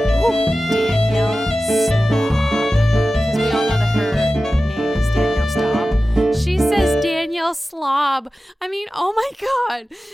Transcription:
Already playing: D5
0.05 A1
0.09 E5
0.27 A3 C#4 E4 A4 E5
0.47 E2
0.52 F5
0.69 A3 C#4 E4 A4
0.89 A1 E5
1.08 A3 C#4 E4 A4
1.13 E5
1.26 A3 C#4 E4 A4
1.32 F5
1.46 E2
1.51 E5
1.68 A3 C#4 E4 A4
1.88 A1 D5
2.10 A3 C#4 E4 A4 C#5
2.30 D2 C#5
2.51 A3 D4 F4 A4
2.72 A1 D5
2.93 A3 D4 F4 A4
3.14 D2 E5
3.33 A3 D4 F4 A4 F5
3.52 A3 D4 F4 A4 G5
3.69 A1 F5
3.94 A3 D4 F4 A4
4.12 D2 E5
4.34 A3 D4 F4 A4
4.44 C#5
4.52 D2
4.58 D5
4.77 A3 D4 F4 A4
4.95 A1
5.16 A3 D4 F4 A4
5.36 D2
5.55 A3 D4 F4 A4
5.73 A3 D4 F4 A4
5.91 A1
6.16 A3 D4 F4 A4
6.35 D2
6.57 A3 D4 F4 A4
6.76 D2 A3 D4 F4 A4 D5

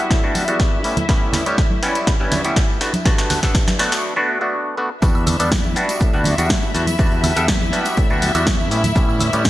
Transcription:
Already playing: G3 B3 D4 E4 F#4 E5
0.11 A2, kick, snare, closed hi-hat
0.23 D2 G3 B3 D4 F#4, tambourine
0.35 open hi-hat, high conga
0.48 E2 G3 B3 D4 F#4, closed hi-hat, tambourine
0.59 kick, snare, closed hi-hat, tambourine
0.72 tambourine
0.84 A2 G3 B3 C#4 E4, open hi-hat
0.97 closed hi-hat, tambourine, high conga, low conga
1.09 G3 B3 C#4 E4, kick, snare, closed hi-hat
1.22 tambourine
1.33 snare, open hi-hat, low conga
1.46 A2 G3 B3 C#4 G4, closed hi-hat, tambourine
1.58 kick, snare, closed hi-hat
1.70 tambourine, high conga
1.83 G3 B3 C#4 E4, snare, open hi-hat
1.95 closed hi-hat, tambourine
2.07 C#3, kick, snare, closed hi-hat
2.19 G2 G3 B3 C#4 E4, tambourine
2.32 snare, open hi-hat, high conga, low conga
2.44 A2 G3 B3 C#4 E4, closed hi-hat, tambourine
2.56 kick, snare, closed hi-hat, tambourine
2.70 tambourine
2.81 G2 A3 B3 D4 F#4, snare, open hi-hat
2.94 closed hi-hat, tambourine, high conga
3.05 G2 A3 B3 D4 F#4, kick, snare, closed hi-hat, tambourine
3.18 snare, tambourine
3.30 snare, open hi-hat, low conga
3.43 G2 A3 B3 D4 A4, kick, snare, closed hi-hat, tambourine
3.54 kick, snare, closed hi-hat, tambourine
3.67 snare, tambourine, high conga
3.79 A3 B3 D4 F#4, snare, open hi-hat
3.92 snare, closed hi-hat, tambourine
4.16 A3 B3 D4 F#4
4.41 A3 B3 D4 F#4
4.77 A3 B3 D4 F#4
5.02 E2 G3 B3 D4 E4 F#4 E5, kick, closed hi-hat, tambourine, shaker
5.15 tambourine, high woodblock
5.27 open hi-hat, low conga, high woodblock, shaker
5.39 E2 G3 B3 D4 A4, closed hi-hat, tambourine, shaker
5.52 kick, snare, closed hi-hat, shaker
5.64 tambourine, high conga
5.76 G3 B3 D4 F#4, open hi-hat, shaker
5.89 closed hi-hat, tambourine, shaker
6.00 A2, kick, closed hi-hat, tambourine, shaker
6.13 D2 G3 B3 D4 F#4, tambourine
6.24 open hi-hat, high conga, low conga, shaker
6.38 E2 G3 B3 D4 F#4, closed hi-hat, tambourine, shaker
6.49 kick, snare, closed hi-hat, tambourine, shaker
6.63 tambourine
6.74 E2 G3 B3 D4 F#4, open hi-hat, shaker
6.87 closed hi-hat, tambourine, high conga, shaker
6.99 E2 G3 B3 D4 F#4, kick, closed hi-hat, tambourine, shaker
7.12 tambourine
7.24 open hi-hat, low conga, high woodblock, shaker
7.36 E2 G3 B3 D4 A4, closed hi-hat, tambourine, shaker
7.48 kick, snare, closed hi-hat, tambourine, shaker
7.60 tambourine, high conga
7.72 G3 B3 D4 F#4, open hi-hat, shaker
7.85 closed hi-hat, tambourine, shaker
7.97 A2, kick, closed hi-hat, tambourine, shaker
8.10 D2 G3 B3 D4 F#4, tambourine
8.22 open hi-hat, high conga, shaker
8.35 E2 G3 B3 D4 F#4, closed hi-hat, tambourine, high woodblock, shaker
8.47 kick, snare, closed hi-hat, tambourine, shaker
8.59 tambourine
8.71 A2 G3 B3 C#4 E4, open hi-hat, shaker
8.84 closed hi-hat, tambourine, high conga, low conga, shaker
8.95 A2 G3 B3 C#4 E4, kick, closed hi-hat, tambourine, shaker
9.09 tambourine, high woodblock
9.19 open hi-hat, low conga, high woodblock, shaker
9.33 A2 G3 B3 C#4 G4, closed hi-hat, tambourine, shaker
9.45 kick, snare, closed hi-hat, tambourine, shaker

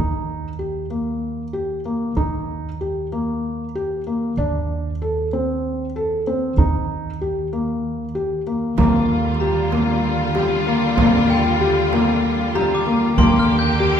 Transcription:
Already playing: D#2 D#4
0.59 G4
0.90 A#3
1.53 G4
1.85 A#3
2.16 D#2 D#4
2.81 G4
3.12 A#3
3.75 G4
4.07 A#3
4.37 D#2 D4
5.02 A4
5.33 C4
5.96 A4
6.27 C4
6.57 D#2 D#4
7.21 G4
7.53 A#3
8.15 G4
8.47 A#3
8.78 D#2 D3 G3 A#3 F4, frame drum
9.40 G4 A#5, frame drum
9.72 A#3, frame drum
10.04 frame drum
10.35 G4, frame drum
10.67 A#3
10.97 D#2 A#3, frame drum
11.30 G5
11.61 G4
11.92 A#3, frame drum
12.23 frame drum
12.55 G4 A#5, frame drum
12.75 D6
12.87 A#3
13.18 D#2 D3 A#3 G4 C6, frame drum
13.39 F6
13.59 G6
13.80 G4, frame drum

